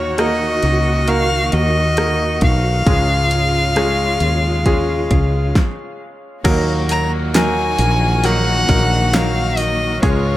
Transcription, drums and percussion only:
0.18 cross-stick, closed hi-hat
0.63 closed hi-hat
1.08 closed hi-hat
1.52 closed hi-hat
1.97 cross-stick, closed hi-hat
2.41 kick, closed hi-hat
2.87 kick, closed hi-hat
3.31 closed hi-hat
3.76 cross-stick, closed hi-hat
4.20 closed hi-hat
4.66 kick, closed hi-hat
5.11 kick, closed hi-hat
5.55 kick, snare
6.45 kick, open hi-hat, crash
6.89 open hi-hat
7.34 snare, open hi-hat
7.79 open hi-hat
8.24 open hi-hat
8.69 kick, open hi-hat
9.13 snare, open hi-hat
9.57 open hi-hat
10.03 kick, open hi-hat

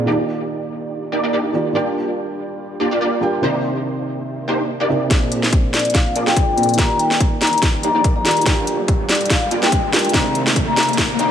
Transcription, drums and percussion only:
5.11 kick, snare, closed hi-hat
5.32 closed hi-hat
5.43 snare
5.53 kick, closed hi-hat
5.74 snare, closed hi-hat
5.79 closed hi-hat
5.85 closed hi-hat
5.90 closed hi-hat
5.95 kick, snare, closed hi-hat
6.16 closed hi-hat
6.27 snare
6.37 kick, closed hi-hat
6.58 closed hi-hat
6.63 closed hi-hat
6.69 closed hi-hat
6.74 closed hi-hat
6.78 kick, snare, closed hi-hat
6.99 closed hi-hat
7.11 snare
7.20 kick, closed hi-hat
7.41 snare, closed hi-hat
7.47 closed hi-hat
7.53 closed hi-hat
7.58 closed hi-hat
7.62 kick, snare, closed hi-hat
7.83 closed hi-hat
8.04 kick, closed hi-hat
8.25 snare, closed hi-hat
8.31 closed hi-hat
8.37 closed hi-hat
8.41 closed hi-hat
8.46 kick, snare, closed hi-hat
8.67 closed hi-hat
8.88 kick, closed hi-hat
9.09 snare, closed hi-hat
9.15 closed hi-hat
9.21 closed hi-hat
9.26 closed hi-hat
9.30 kick, snare, closed hi-hat
9.51 closed hi-hat
9.63 snare
9.72 kick, closed hi-hat
9.93 snare, closed hi-hat
9.99 closed hi-hat
10.05 closed hi-hat
10.09 closed hi-hat
10.14 kick, snare, closed hi-hat
10.35 closed hi-hat
10.47 snare
10.56 kick, closed hi-hat
10.77 snare, closed hi-hat
10.83 closed hi-hat
10.89 closed hi-hat
10.93 closed hi-hat
10.98 kick, snare, closed hi-hat
11.19 closed hi-hat

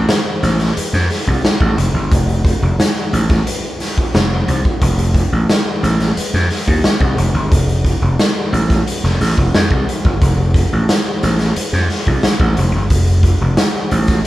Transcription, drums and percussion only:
0.09 snare, closed hi-hat
0.43 snare, closed hi-hat
0.60 snare, closed hi-hat
0.77 closed hi-hat
0.94 snare
1.10 snare, open hi-hat
1.28 kick
1.45 snare, closed hi-hat
1.61 kick
1.78 closed hi-hat
2.12 kick, closed hi-hat
2.29 closed hi-hat
2.45 kick, closed hi-hat
2.80 snare, closed hi-hat
3.13 closed hi-hat
3.29 kick, snare, closed hi-hat
3.47 closed hi-hat
3.80 snare, open hi-hat
3.98 kick
4.15 snare, closed hi-hat
4.48 closed hi-hat
4.65 kick
4.82 kick, closed hi-hat
4.99 closed hi-hat
5.14 kick, closed hi-hat
5.50 snare, closed hi-hat
5.84 snare, closed hi-hat
6.00 snare, closed hi-hat
6.17 closed hi-hat
6.34 snare
6.50 snare, open hi-hat
6.68 kick
6.84 snare, closed hi-hat
7.01 kick
7.18 closed hi-hat
7.52 kick, closed hi-hat
7.69 closed hi-hat
7.85 kick, closed hi-hat
8.19 snare, closed hi-hat
8.54 closed hi-hat
8.70 kick, snare, closed hi-hat
8.87 closed hi-hat
9.04 snare
9.21 snare, open hi-hat
9.38 kick
9.55 snare, closed hi-hat
9.71 kick
9.89 closed hi-hat
10.05 kick
10.22 kick, closed hi-hat
10.54 kick, closed hi-hat
10.89 snare, closed hi-hat
11.23 snare, closed hi-hat
11.39 snare, closed hi-hat
11.56 closed hi-hat
11.73 snare
11.90 snare, open hi-hat
12.07 kick
12.23 snare, closed hi-hat
12.40 kick
12.57 closed hi-hat
12.90 kick, closed hi-hat
13.07 closed hi-hat
13.23 kick, closed hi-hat
13.57 snare, closed hi-hat
13.91 closed hi-hat
14.07 kick, snare, closed hi-hat

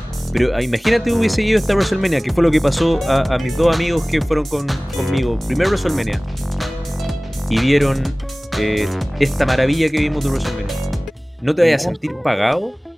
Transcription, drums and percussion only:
0.13 open hi-hat
0.28 closed hi-hat
0.37 kick, closed hi-hat
0.61 open hi-hat
0.76 closed hi-hat
0.85 kick, clap, closed hi-hat
1.09 open hi-hat
1.24 closed hi-hat
1.33 kick, closed hi-hat
1.57 open hi-hat
1.72 closed hi-hat
1.81 kick, clap, closed hi-hat
2.05 open hi-hat
2.20 closed hi-hat
2.29 kick, closed hi-hat
2.53 open hi-hat
2.68 closed hi-hat
2.77 kick, clap, closed hi-hat
3.01 open hi-hat
3.16 closed hi-hat
3.25 kick, closed hi-hat
3.49 open hi-hat
3.63 closed hi-hat
3.73 kick, clap, closed hi-hat
3.97 open hi-hat
4.12 closed hi-hat
4.21 kick, closed hi-hat
4.45 open hi-hat
4.60 closed hi-hat
4.69 kick, clap, closed hi-hat
4.93 open hi-hat
5.08 closed hi-hat
5.17 kick, closed hi-hat
5.41 open hi-hat
5.55 closed hi-hat
5.65 kick, clap, closed hi-hat
5.89 open hi-hat
6.03 closed hi-hat
6.13 kick, closed hi-hat
6.28 snare
6.37 closed hi-hat, open hi-hat
6.51 closed hi-hat
6.61 kick, snare, clap, closed hi-hat
6.85 closed hi-hat, open hi-hat
6.99 snare, closed hi-hat
7.09 kick, closed hi-hat
7.23 snare
7.33 closed hi-hat, open hi-hat
7.47 closed hi-hat
7.57 kick, snare, clap, closed hi-hat
7.81 snare, closed hi-hat, open hi-hat
7.95 closed hi-hat
8.05 kick, closed hi-hat
8.29 closed hi-hat, open hi-hat
8.43 closed hi-hat
8.53 kick, snare, clap, closed hi-hat
8.77 closed hi-hat, open hi-hat
8.91 snare, closed hi-hat
9.01 kick, closed hi-hat
9.16 snare
9.25 closed hi-hat, open hi-hat
9.39 snare, closed hi-hat
9.49 kick, snare, clap, closed hi-hat
9.73 snare, closed hi-hat, open hi-hat
9.87 closed hi-hat
9.97 kick, closed hi-hat
10.12 snare
10.21 closed hi-hat, open hi-hat
10.35 closed hi-hat
10.45 kick, snare, clap, closed hi-hat
10.69 snare, closed hi-hat, open hi-hat
10.84 closed hi-hat
10.93 kick, closed hi-hat
11.07 snare

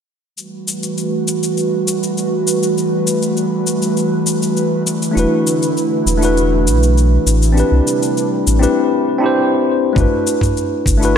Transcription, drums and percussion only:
0.38 shaker
0.68 shaker
0.83 shaker
0.98 shaker
1.28 shaker
1.43 shaker
1.57 shaker
1.88 shaker
2.03 shaker
2.18 shaker
2.47 shaker
2.63 shaker
2.78 shaker
3.07 shaker
3.23 shaker
3.37 shaker
3.67 shaker
3.82 shaker
3.97 shaker
4.27 shaker
4.42 shaker
4.57 shaker
4.87 shaker
5.02 shaker
5.17 shaker
5.47 shaker
5.63 shaker
5.77 shaker
6.07 shaker
6.22 shaker
6.37 shaker
6.67 shaker
6.83 shaker
6.98 shaker
7.27 shaker
7.42 shaker
7.58 shaker
7.87 shaker
8.03 shaker
8.17 shaker
8.47 shaker
8.63 shaker
9.96 kick, mid tom, shaker
10.27 shaker
10.41 kick, mid tom, shaker
10.57 shaker
10.86 kick, shaker
11.02 shaker

